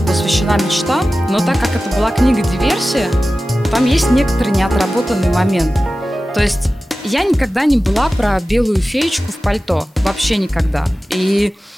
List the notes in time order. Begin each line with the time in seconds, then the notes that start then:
Already playing: D#3 F3 G#3 C4 D#4 G4 G#4
0.07 F2 F3 C4 D#4 G#4 G5, closed hi-hat, tambourine
0.23 closed hi-hat
0.33 kick, closed hi-hat, tambourine
0.49 D#2 F3 C4 D#4 G#4, closed hi-hat
0.59 F3 C4 D#4 G#4, snare, clap, closed hi-hat, tambourine
0.76 closed hi-hat
0.86 F2 C6, open hi-hat
1.02 F2, kick, closed hi-hat
1.12 F2 A#5, closed hi-hat, tambourine
1.28 closed hi-hat
1.38 F3 G#5, closed hi-hat, tambourine
1.54 kick, snare, closed hi-hat
1.65 F2 D#4 C5 G5, snare, clap, closed hi-hat, tambourine
1.81 closed hi-hat
1.91 G#1 G4 D#5 F5, open hi-hat, tambourine
2.07 G#4 F5, closed hi-hat
2.17 A#1 C#3 F3 A#3 C#4 G#4, kick, closed hi-hat, tambourine
2.34 closed hi-hat
2.44 kick, closed hi-hat, tambourine
2.60 G#1 F3 A#3 C#4 G#4, closed hi-hat
2.70 F3 A#3 C#4 G#4, snare, clap, closed hi-hat, tambourine
2.87 closed hi-hat
2.97 A#1, open hi-hat
3.13 A#1, kick, closed hi-hat
3.23 A#1, closed hi-hat, tambourine
3.39 closed hi-hat
3.49 A#2, closed hi-hat, tambourine
3.65 kick, snare, closed hi-hat
3.75 snare, clap, closed hi-hat, tambourine
3.91 A#1, kick, closed hi-hat
4.02 A#1 F3 A#3 C#4 G#4, open hi-hat, tambourine
4.18 G#1, closed hi-hat
4.28 A#1, closed hi-hat, tambourine
4.44 closed hi-hat
4.54 kick, closed hi-hat, tambourine
4.70 C#2 F3 A#3 C#4 G#4, closed hi-hat
4.80 F3 A#3 C#4 G#4, snare, clap, closed hi-hat, tambourine
4.97 closed hi-hat
5.07 C#2 F5, open hi-hat
5.23 C#2 D#5, kick, closed hi-hat
5.33 G#2 F5, closed hi-hat, tambourine
5.49 closed hi-hat
5.59 G#1, closed hi-hat, tambourine
5.76 A#1 G#5, kick, closed hi-hat
5.86 C#4 A#4 A#5
6.02 F4 C#5
6.12 G4 D#5
6.29 G#4 F5
6.39 F1, kick, closed hi-hat
6.55 closed hi-hat
6.65 kick, closed hi-hat
6.81 closed hi-hat
6.91 snare, clap, closed hi-hat
7.07 closed hi-hat
7.18 A#1, closed hi-hat
7.34 A#1, kick, closed hi-hat
7.44 closed hi-hat
7.60 closed hi-hat
7.70 G#1, closed hi-hat
7.86 kick, snare, closed hi-hat
7.96 F1, snare, clap, closed hi-hat
8.12 kick, closed hi-hat
8.23 G1, closed hi-hat
8.39 closed hi-hat
8.49 F1, closed hi-hat
8.65 closed hi-hat
8.75 F1, kick, closed hi-hat
8.92 closed hi-hat
9.01 F2, snare, clap, closed hi-hat
9.18 F2, closed hi-hat
9.28 closed hi-hat
9.44 F1, kick, closed hi-hat
9.54 F2, closed hi-hat
9.70 F2, closed hi-hat
9.80 closed hi-hat
9.96 A#1, kick, snare, closed hi-hat
10.07 G#1, snare, clap, closed hi-hat
10.23 G#1, closed hi-hat
10.33 closed hi-hat
10.49 G#1, closed hi-hat
10.59 A#1, kick, closed hi-hat
10.76 closed hi-hat
10.86 kick, closed hi-hat
11.02 closed hi-hat
11.12 snare, clap, closed hi-hat
11.28 closed hi-hat
11.38 C#2, closed hi-hat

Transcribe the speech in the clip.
посвящена мечтам, но так как это была книга «Диверсия», там есть некоторый неотработанный момент. То есть я никогда не была про белую феечку в пальто. Вообще никогда. И